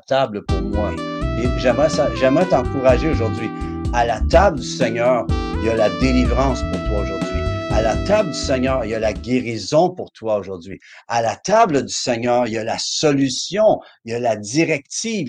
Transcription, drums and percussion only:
0.49 kick, closed hi-hat
0.73 closed hi-hat
0.97 closed hi-hat
1.21 closed hi-hat
1.45 kick, snare, closed hi-hat
1.69 snare, closed hi-hat
1.93 snare, closed hi-hat
2.17 closed hi-hat
2.41 snare, closed hi-hat
2.65 closed hi-hat
2.89 kick, closed hi-hat
3.13 closed hi-hat
3.37 closed hi-hat
3.61 closed hi-hat
3.85 kick, closed hi-hat
4.09 closed hi-hat
4.33 snare, closed hi-hat
4.57 closed hi-hat
4.81 snare, closed hi-hat
5.05 closed hi-hat
5.29 kick, closed hi-hat
5.53 closed hi-hat
5.77 closed hi-hat
6.01 closed hi-hat
6.25 kick, closed hi-hat
6.49 closed hi-hat
6.73 snare, closed hi-hat
6.98 closed hi-hat
7.22 snare, closed hi-hat
7.46 closed hi-hat
7.70 kick, closed hi-hat
7.95 kick, closed hi-hat
8.19 closed hi-hat
8.43 closed hi-hat
8.67 kick, closed hi-hat
8.92 closed hi-hat
9.15 snare, closed hi-hat
9.40 closed hi-hat
9.63 snare, closed hi-hat
9.88 closed hi-hat

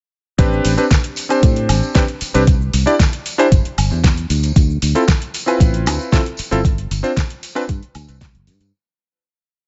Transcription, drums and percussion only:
0.39 kick, closed hi-hat, tambourine, shaker
0.53 shaker
0.64 open hi-hat, tambourine, shaker
0.78 closed hi-hat, tambourine, shaker
0.91 kick, snare, closed hi-hat, tambourine, shaker
1.04 closed hi-hat, shaker
1.16 open hi-hat, tambourine, shaker
1.30 closed hi-hat, tambourine, high woodblock, shaker
1.43 kick, closed hi-hat, tambourine, shaker
1.56 closed hi-hat, shaker
1.69 open hi-hat, tambourine, high woodblock, shaker
1.83 tambourine, shaker
1.95 kick, snare, closed hi-hat, tambourine, shaker
2.08 closed hi-hat, shaker
2.21 open hi-hat, tambourine, shaker
2.35 closed hi-hat, tambourine, shaker
2.47 kick, closed hi-hat, tambourine, shaker
2.62 shaker
2.73 open hi-hat, tambourine, shaker
2.87 closed hi-hat, tambourine, shaker
3.00 kick, snare, closed hi-hat, tambourine, shaker
3.13 closed hi-hat, shaker
3.26 open hi-hat, tambourine, shaker
3.39 closed hi-hat, tambourine, high woodblock, shaker
3.52 kick, closed hi-hat, tambourine, shaker
3.65 closed hi-hat, shaker
3.78 open hi-hat, tambourine, high woodblock, shaker
3.90 tambourine, shaker
4.04 kick, snare, closed hi-hat, tambourine, shaker
4.18 closed hi-hat, shaker
4.30 open hi-hat, tambourine, shaker
4.43 closed hi-hat, tambourine, shaker
4.56 kick, closed hi-hat, tambourine, shaker
4.71 shaker
4.82 open hi-hat, tambourine, shaker
4.95 closed hi-hat, tambourine, shaker
5.07 kick, snare, closed hi-hat, tambourine, shaker
5.22 closed hi-hat, shaker
5.34 open hi-hat, tambourine, shaker
5.47 closed hi-hat, tambourine, high woodblock, shaker
5.60 kick, closed hi-hat, tambourine, shaker
5.74 closed hi-hat, shaker
5.86 open hi-hat, tambourine, high woodblock, shaker
5.99 tambourine, shaker
6.11 kick, snare, closed hi-hat, tambourine, shaker
6.26 closed hi-hat, shaker
6.37 open hi-hat, tambourine, shaker
6.52 closed hi-hat, shaker
6.64 kick, closed hi-hat, tambourine, shaker
6.78 closed hi-hat, shaker
6.91 open hi-hat, tambourine, shaker
7.04 closed hi-hat, tambourine, shaker
7.17 kick, snare, closed hi-hat, tambourine, shaker
7.30 closed hi-hat, shaker
7.43 open hi-hat, tambourine, shaker
7.56 closed hi-hat, tambourine, high woodblock, shaker
7.68 kick, closed hi-hat, tambourine, shaker
7.83 closed hi-hat, shaker
7.95 open hi-hat, tambourine, high woodblock, shaker
8.09 closed hi-hat, tambourine, shaker
8.20 kick, snare, closed hi-hat, tambourine, shaker
8.35 closed hi-hat, shaker
8.47 open hi-hat, tambourine, shaker
8.60 closed hi-hat, tambourine, shaker

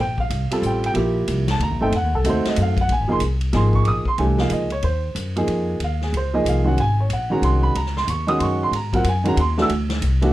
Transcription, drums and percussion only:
0.18 kick
0.30 hi-hat pedal, ride
0.51 ride
0.63 hi-hat pedal
0.84 ride
0.95 ride
1.28 hi-hat pedal, ride
1.48 snare, ride
1.60 ride
1.92 ride
2.25 hi-hat pedal, ride
2.45 snare, ride
2.56 hi-hat pedal, ride
2.77 kick, ride
2.89 ride
3.20 hi-hat pedal, ride
3.41 ride
3.53 snare, ride
3.73 kick
3.85 ride
4.05 kick
4.18 ride
4.38 snare
4.50 hi-hat pedal, ride
4.70 ride
4.83 ride
5.16 hi-hat pedal, ride
5.36 ride
5.48 ride
5.80 ride
6.01 snare
6.14 ride
6.46 hi-hat pedal, ride
6.78 ride
7.10 hi-hat pedal, ride
7.43 ride
7.75 ride
7.86 snare
7.97 snare
8.08 hi-hat pedal, ride
8.28 ride
8.40 ride
8.73 ride
8.93 kick, ride
9.04 hi-hat pedal, ride
9.25 ride
9.37 ride
9.58 snare
9.69 ride
9.90 snare, ride
10.02 hi-hat pedal, ride
10.22 ride

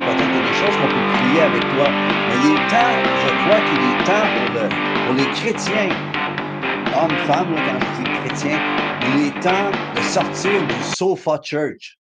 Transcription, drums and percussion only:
0.19 snare, open hi-hat
0.43 open hi-hat
0.67 kick, open hi-hat
0.90 kick, open hi-hat
1.14 snare, open hi-hat
1.38 open hi-hat
1.61 kick, open hi-hat
1.86 kick, open hi-hat
2.10 snare, open hi-hat
2.34 open hi-hat
2.57 kick, open hi-hat
2.81 kick, open hi-hat
3.04 snare, open hi-hat
3.28 kick
3.52 kick, open hi-hat
3.76 kick, open hi-hat
4.00 snare, open hi-hat
4.24 snare
4.36 snare
4.47 kick, open hi-hat
4.71 kick, open hi-hat
4.84 snare
4.95 snare, open hi-hat
5.19 kick, open hi-hat
5.43 open hi-hat
5.66 kick, open hi-hat
5.90 snare, open hi-hat
6.14 kick, open hi-hat
6.38 kick, open hi-hat
6.62 open hi-hat
6.86 snare, open hi-hat
7.09 kick, open hi-hat
7.33 kick, open hi-hat
7.57 open hi-hat
7.81 snare, open hi-hat
8.06 kick, open hi-hat
8.30 kick, open hi-hat
8.54 open hi-hat
8.78 snare, open hi-hat
9.02 kick, open hi-hat
9.26 open hi-hat
9.49 kick, open hi-hat
9.73 snare, open hi-hat
9.97 kick, open hi-hat
10.21 kick, open hi-hat
10.45 open hi-hat
10.57 snare
10.69 snare, open hi-hat

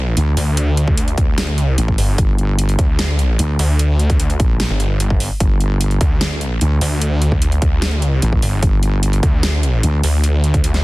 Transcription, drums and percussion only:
0.17 closed hi-hat
0.37 open hi-hat
0.57 closed hi-hat
0.77 closed hi-hat
0.88 kick
0.97 closed hi-hat
1.08 closed hi-hat
1.18 kick, closed hi-hat
1.38 snare, closed hi-hat
1.58 closed hi-hat
1.78 closed hi-hat
1.88 kick
1.98 open hi-hat
2.18 kick, closed hi-hat
2.38 closed hi-hat
2.59 closed hi-hat
2.69 closed hi-hat
2.79 kick, closed hi-hat
2.99 snare, closed hi-hat
3.19 closed hi-hat
3.39 closed hi-hat
3.59 open hi-hat
3.79 closed hi-hat
3.99 closed hi-hat
4.10 kick, closed hi-hat
4.20 closed hi-hat
4.30 closed hi-hat
4.40 kick, closed hi-hat
4.60 snare, closed hi-hat
4.80 closed hi-hat
5.00 closed hi-hat
5.10 kick
5.20 open hi-hat
5.40 kick, closed hi-hat
5.61 closed hi-hat
5.81 closed hi-hat
5.91 closed hi-hat
6.01 kick, closed hi-hat
6.21 snare, closed hi-hat
6.41 closed hi-hat
6.61 closed hi-hat
6.81 open hi-hat
7.01 closed hi-hat
7.22 closed hi-hat
7.32 kick
7.42 closed hi-hat
7.52 closed hi-hat
7.62 kick, closed hi-hat
7.82 snare, closed hi-hat
8.02 closed hi-hat
8.22 closed hi-hat
8.33 kick
8.42 open hi-hat
8.63 kick, closed hi-hat
8.83 closed hi-hat
9.03 closed hi-hat
9.13 closed hi-hat
9.23 kick, closed hi-hat
9.43 snare, closed hi-hat
9.63 closed hi-hat
9.83 closed hi-hat
10.04 open hi-hat
10.24 closed hi-hat
10.44 closed hi-hat
10.54 kick, closed hi-hat
10.64 closed hi-hat
10.74 snare, closed hi-hat

